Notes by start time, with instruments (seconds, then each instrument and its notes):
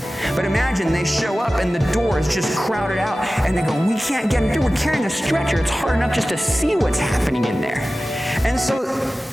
Already playing: upright piano C#3 D3 F#3 A3 E4, string section F#3 E4 A4, violin section B4 B5
0.23 upright bass C#2, upright piano F#3 A3 D4 E4, violin section D5 D6, shaker
0.55 kick, closed hi-hat
0.85 upright bass D2, upright piano D3 F#3 A3 C#4 E4, violin section E5 E6, shaker
1.17 upright piano D3 F#3 A3 C#4 E4, snare, clap, closed hi-hat
1.48 upright piano D3 F#3 A3 C#4 E4, kick, closed hi-hat, shaker
1.79 upright bass B1, upright piano D3 F#3 A3 B3 F#4, string section F#3 D4 B4, violin section D5 D6, kick, closed hi-hat
2.11 upright piano D3 F#3 A3 B3 F#4, kick, closed hi-hat, shaker
2.30 violin section B4 B5
2.43 upright piano D3 F#3 A3 B3 F#4, snare, clap, closed hi-hat
2.73 upright bass A1, violin section D5 D6, shaker
3.07 closed hi-hat
3.37 upright bass B1, violin section E5 E6, kick, shaker
3.56 upright piano D3 F#3 A3 B3 F#4
3.68 snare, clap, closed hi-hat
3.99 closed hi-hat, shaker
4.30 upright bass D2, upright piano C#3 D3 F#3 A3 E4, string section F#3 E4 A4, violin section D5 D6, kick, closed hi-hat
4.61 kick, closed hi-hat, shaker
4.82 violin section B4 B5
4.94 snare, clap, closed hi-hat
5.23 upright bass C#2, upright piano F#3 A3 D4 E4, violin section D5 D6, shaker
5.55 kick, closed hi-hat
5.85 upright bass D2, upright piano D3 F#3 A3 C#4 E4, violin section E5 E6, shaker
6.17 upright piano D3 F#3 A3 C#4 E4, snare, clap, closed hi-hat
6.48 upright piano D3 F#3 A3 C#4 E4, kick, closed hi-hat, shaker
6.81 upright bass B1, upright piano D3 F#3 A3 B3 F#4, string section D3 B3 F#4, violin section D5 D6, kick, closed hi-hat
7.11 upright piano D3 F#3 A3 B3 F#4, kick, closed hi-hat, shaker
7.32 violin section B4 B5
7.44 upright piano D3 F#3 A3 B3 F#4, snare, clap, closed hi-hat
7.74 upright bass A1, violin section D5 D6, shaker
8.06 closed hi-hat
8.35 upright bass B1, violin section E5 E6, kick, shaker
8.56 upright piano D3 F#3 A3 B3 F#4
8.68 snare, clap, closed hi-hat